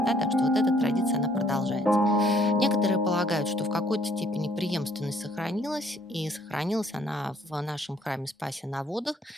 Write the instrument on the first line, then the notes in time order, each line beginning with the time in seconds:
handbells
Already playing: A#3 C5 G#5
0.33 C4
0.82 A#3
1.35 G3
1.86 G#3 D#4 C5 D#5 G#5 C6